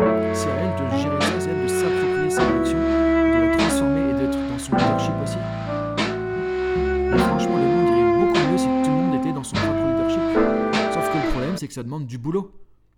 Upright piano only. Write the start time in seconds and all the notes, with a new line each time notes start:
Already playing: F#3
0.00 A3 C#5
0.06 E4
2.37 B3 E4 F#4
4.72 G3 B3
4.80 C4 E4
7.12 F#3 A#3
7.20 C4 F4
10.35 A3 B3 D4
10.39 E4